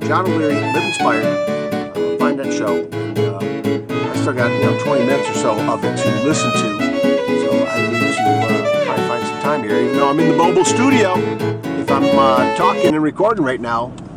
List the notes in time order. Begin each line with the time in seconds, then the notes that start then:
0.01 A2 C#3 E3 A3 C#4 G#4
0.25 A2 C#3 E3 A3 C#4 G#4 B4
0.40 C#5
0.49 A2 C#3 E3 A3 C#4 G#4 E5
0.65 A5
0.74 A2 C#3 E3 A3 C#4 G#4 G#5
0.99 D3 F#3 A3 D4 F#4 F#5
1.12 E5
1.23 D3 F#3 A3 D4 F#4 D5
1.47 D3 F#3 A3 D4 F#4
1.71 D3 F#3 A3 D4 F#4
1.95 E3 B3 D4 G#4
2.19 E3 B3 D4 G#4
2.43 E3 B3 D4 G#4
2.67 E3 B3 D4 G#4
2.92 A2 C#3 E3 A3 C#4 G#4
3.15 A2 C#3 E3 A3 C#4 G#4
3.40 A2 C#3 E3 A3 C#4 G#4
3.64 A2 C#3 E3 A3 C#4 G#4
3.89 A2 B2 E3 A3 C#4 G#4 A4
4.04 A4
4.14 A2 B2 E3 A3 C#4 A4
4.37 A2 B2 E3 A3 C#4 A4 B4
4.62 A2 B2 E3 A3 C#4 A4
4.85 D3 A3 D4 F4 A4 C#5
5.00 B4
5.09 D3 A3 D4 F4 A4
5.25 A4
5.34 D3 A3 D4 F4 A4
5.58 D3 A3 D4 F4 A4
5.82 B2 F#3 A3 D#4 F#4 B4
5.98 C#5
6.06 B2 F#3 A3 D#4 F#4
6.31 B2 F#3 A3 D#4 F#4 D#5
6.54 B2 F#3 A3 D#4 F#4
6.78 E3 B3 C#4 G#4 E5
6.93 C#5
7.03 E3 B3 C#4 G#4
7.18 B4
7.27 E3 B3 C#4 G#4
7.43 C#5
7.51 E3 B3 C#4 G#4
7.66 E5
7.76 A2 C#3 E3 A3 C#4 G#4
7.92 E5
8.00 A2 C#3 E3 A3 C#4 G#4
8.17 F#5
8.25 A2 C#3 E3 A3 C#4 G#4
8.42 E5
8.48 A2 C#3 E3 A3 C#4 G#4
8.65 D5
8.73 D3 F#3 A3 D4 F#4
8.89 A4
8.96 D3 F#3 A3 D4 F#4
9.21 D3 F#3 A3 D4 F#4
9.44 D3 F#3 A3 D4 F#4
9.69 E3 B3 D4 G#4 B4
9.86 C#5
9.93 E3 B3 D4 G#4
10.19 E3 B3 D4 G#4 B4
10.42 E3 B3 D4 G#4
10.58 A4
10.66 A2 C#3 E3 A3 C#4 G#4
10.91 A2 C#3 E3 A3 C#4 G#4
11.14 A2 C#3 E3 A3 C#4 G#4
11.39 A2 C#3 E3 A3 C#4 G#4
11.63 F#2 C#3 E3 A3 C#4 F#4
11.87 F#2 C#3 E3 A3 C#4 F#4 B4
12.00 E3 A3 C#4 F#4 C#5
12.11 F#2 C#3 E3 A3 C#4 F#4
12.36 F#2 C#3 E3 A3 C#4 F#4 A4
12.60 C#3 G#3 B3 F4 G#4 B4
12.75 C#5
12.84 C#3 G#3 B3 F4 G#4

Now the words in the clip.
John O'Leary, Live Inspired. Uh, find that show and. Uh, I still got you know 20 minutes or so of it to listen to, so I need to uh, probably find some time here. Even though I'm in the mobile studio, if I'm uh, talking and recording right now